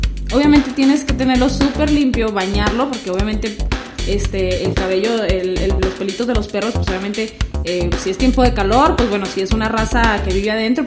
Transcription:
<<
  \new Staff \with { instrumentName = "Analog synth bass" } { \clef bass \time 4/4 \key g \mixolydian \tempo 4 = 114 g,,8 r16 c,16 r4 c,16 r16 g,,16 g,,16 r16 d,16 g,,16 r16 | g,,16 r8 b,,16 r4 g,,16 g,,16 r16 g,,16 r8 f,,8~ | f,,8 r16 a,,16 r4. a,,16 c,16 r4 | d,16 r8 f,16 r4 d,16 d,16 r16 d,16 r8 g,,8~ |
g,,8 r16 c,16 r4 c,16 r16 g,,16 g,,16 r16 d,16 g,,16 r16 | }
  \new DrumStaff \with { instrumentName = "Drums" } \drummode { \time 4/4 <hh bd>16 hh16 hho16 hh16 <hh bd sn>16 hh16 <hho sn>16 hh16 <hh bd>16 hh16 hho16 hh16 <hh bd sn>16 hh16 hho16 hh16 | <hh bd>16 hh16 hho16 hh16 <hh bd sn>16 hh16 hho16 hh16 <hh bd>16 hh16 hho16 hh16 <hh bd sn>16 hh16 hho16 hh16 | <hh bd>16 hh16 hho16 hh16 <hh bd sn>16 hh16 <hho sn>16 hh16 <hh bd>16 hh16 hho16 hh16 <hh bd sn>16 hh16 hho16 hh16 | <hh bd>16 hh16 hho16 hh16 <hh bd sn>16 hh16 hho16 hh16 <hh bd>16 hh16 hho16 hh16 <hh bd sn>16 hh16 hho16 hh16 |
<hh bd>16 hh16 hho16 hh16 <hh bd sn>16 hh16 <hho sn>16 hh16 <hh bd>16 hh16 hho16 hh16 <hh bd sn>16 hh16 hho16 hh16 | }
>>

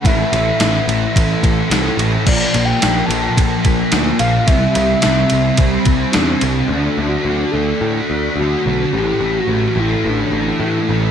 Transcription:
<<
  \new Staff \with { instrumentName = "Soft synth lead" } { \time 4/4 \key a \dorian \tempo 4 = 108 e''2. r4 | d''8. g''8. a''4. r8 f''8 | e''2. d'8 c'8 | d'8. fis'8. a'4 r8 fis'4 |
g'8. fis'8. e'8 d'4 e'8. r16 | }
  \new Staff \with { instrumentName = "Distorted electric guitar" } { \clef bass \time 4/4 \key a \dorian <a, e a>8 <e a>8 <a, e a>8 <e a>4. <a, e a>8 <e a>8 | <bes, f bes>8 <f bes>8 <bes, f bes>8 <f bes>4. <bes, f bes>8 <f bes>8 | <c g c'>8 <g c'>8 <c g c'>8 <g c'>4. <c g c'>8 <g c'>8 | <d a d'>8 <a d'>8 <d a d'>8 <a d'>4. <d a d'>8 <a d'>8 |
<a, e a>8 <e a>8 <a, e a>8 <e a>4. <a, e a>8 <e a>8 | }
  \new Staff \with { instrumentName = "Picked electric bass" } { \clef bass \time 4/4 \key a \dorian a,,8 a,,8 a,,8 a,,8 a,,8 a,,8 c,8 a,,8 | bes,,8 bes,,8 bes,,8 bes,,8 bes,,8 bes,,8 d,8 bes,,8 | c,8 c,8 c,8 c,8 c,8 c,8 e,8 c,8 | d,8 d,8 d,8 d,8 a,8 d,8 d,8 b,,8 |
a,,8 a,,8 a,,8 a,,8 a,,8 a,,8 a,8 a,,8 | }
  \new DrumStaff \with { instrumentName = "Drums" } \drummode { \time 4/4 <bd cymr>8 cymr8 <cymr sn>8 cymr8 <bd cymr>8 <bd cymr>8 <cymr sn>8 cymr8 | <cymc bd>8 cymr8 <cymr sn>8 cymr8 <bd cymr>8 <bd cymr>8 <cymr sn>8 cymr8 | <bd cymr>8 cymr8 <cymr sn>8 cymr8 <bd cymr>8 <bd cymr>8 <cymr sn>8 cymr8 | r4 r4 r4 r4 |
r4 r4 r4 r4 | }
>>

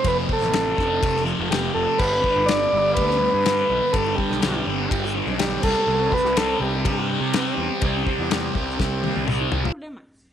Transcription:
<<
  \new Staff \with { instrumentName = "Transistor combo organ" } { \time 4/4 \key g \mixolydian \tempo 4 = 124 b'8 a'2 r8 g'8 a'8 | b'4 d''4 b'2 | a'8 g'2 r8 g'8 a'8~ | a'8 b'8 a'8 g'8 g'2~ |
g'2. r4 | }
  \new Staff \with { instrumentName = "Distorted electric guitar" } { \clef bass \time 4/4 \key g \mixolydian <f, c f>8 <c f>8 <f, c f>8 <c f>4 <c f>8 <f, c f>4 | <g, d g>8 <d g>8 <g, d g>8 <d g>4 <d g>8 <g, d g>4 | <g, d g>8 <d g>8 <g, d g>8 <d g>4 <d g>8 <g, d g>8 <c g c'>8 | <c g c'>8 <g c'>8 <c g c'>8 <g c'>4 <g c'>8 <c g c'>4 |
<c g c'>8 <g c'>8 <c g c'>8 <g c'>4 <g c'>8 <c g c'>4 | }
  \new Staff \with { instrumentName = "Picked electric bass" } { \clef bass \time 4/4 \key g \mixolydian f,,8 r16 a,,8. f,,8 f,,8. f,,8. f,,16 r16 | g,,8 r16 g,,8. g,,8 d,8. g,8. b,,16 r16 | g,,8 r16 b,,8. g,,8 g,,8. b,,8. c,16 r16 | c,8 r16 c,8. c,8 g,8. c8. e,16 r16 |
c,8 r16 e,8. c,8 c,8. c,8. c,16 r16 | }
  \new DrumStaff \with { instrumentName = "Drums" } \drummode { \time 4/4 <bd rb>8 bd16 sn16 <rb sn>8 <bd sn>8 <bd rb>16 sn8. <rb sn>4 | <cymc bd>8 bd8 <rb sn>4 <bd rb>16 sn8. <rb sn>4 | <bd rb>8 bd16 sn16 <rb sn>4 <bd rb>4 <rb sn>8 <cymc bd>8 | r8 bd16 sn16 <rb sn>4 <bd rb>4 <rb sn>4 |
<bd rb>8 bd8 <rb sn>8 bd8 <bd sn>8 tommh16 tommh16 toml8 tomfh16 tomfh16 | }
>>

